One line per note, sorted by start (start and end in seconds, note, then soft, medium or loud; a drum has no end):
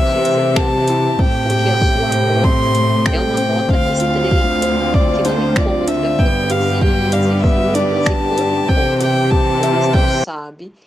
0.00 1.16 C3 loud
0.00 1.17 E3 medium
0.00 1.17 C4 medium
0.00 1.19 C4 medium
0.00 0.56 G4 medium
0.00 3.65 G4 medium
0.00 0.58 E5 loud
0.00 1.21 E5 medium
0.25 closed hi-hat medium
0.56 0.74 G4 medium
0.56 1.21 A5 loud
0.56 finger snap medium
0.56 kick loud
0.88 1.18 E4 medium
0.88 closed hi-hat medium
1.19 3.66 A2 loud
1.19 3.66 C3 medium
1.19 3.66 A3 medium
1.19 1.49 C4 medium
1.19 2.46 G5 loud
1.19 kick loud
1.50 1.68 G4 medium
1.50 closed hi-hat medium
1.81 2.11 G4 medium
1.81 kick loud
2.12 2.43 C5 medium
2.12 closed hi-hat medium
2.44 2.74 C4 medium
2.44 3.08 C6 loud
2.44 kick loud
2.75 closed hi-hat medium
3.06 3.36 A4 medium
3.06 3.71 G5 loud
3.06 finger snap medium
3.06 kick loud
3.37 3.67 C4 medium
3.37 closed hi-hat medium
3.69 6.16 D2 loud
3.69 8.65 D3 medium
3.69 6.16 C4 medium
3.69 3.99 C4 medium
3.69 6.17 F4 medium
3.69 4.01 F5 loud
3.69 kick loud
4.00 4.18 F4 medium
4.00 4.96 F5 loud
4.00 closed hi-hat medium
4.31 4.61 F4 medium
4.31 kick loud
4.62 4.92 C5 medium
4.62 closed hi-hat medium
4.94 5.23 C4 medium
4.94 5.27 D5 loud
4.94 kick loud
5.25 5.43 D4 medium
5.25 5.59 C5 medium
5.25 closed hi-hat medium
5.56 5.74 F4 medium
5.56 5.90 D5 medium
5.56 finger snap medium
5.56 kick loud
5.87 6.17 D4 medium
5.87 6.21 E5 medium
5.87 closed hi-hat medium
6.19 8.66 G2 medium
6.19 6.48 B3 medium
6.19 8.66 B3 medium
6.19 10.24 G4 loud
6.19 6.52 G5 loud
6.19 kick loud
6.50 6.68 G4 medium
6.50 6.84 F5 loud
6.50 closed hi-hat medium
6.81 7.11 G4 medium
6.81 7.15 G5 loud
6.81 kick loud
7.12 7.42 D5 medium
7.12 7.43 F5 medium
7.12 closed hi-hat medium
7.43 7.73 B3 medium
7.43 7.76 E5 loud
7.43 kick loud
7.74 7.93 D4 medium
7.74 8.07 D5 medium
7.74 closed hi-hat medium
8.06 8.24 G4 medium
8.06 8.70 A5 loud
8.06 finger snap medium
8.06 kick loud
8.38 8.67 D4 medium
8.38 closed hi-hat medium
8.68 10.24 C3 loud
8.68 10.24 E3 medium
8.68 8.98 C4 medium
8.68 10.24 C4 medium
8.68 8.99 G5 loud
8.68 kick loud
9.00 9.18 G4 medium
9.00 9.32 G5 loud
9.00 closed hi-hat medium
9.31 9.61 G4 medium
9.31 9.95 A5 loud
9.31 kick loud
9.63 9.93 E5 medium
9.63 closed hi-hat medium
9.94 10.24 C4 medium
9.94 10.24 G5 loud
9.94 kick loud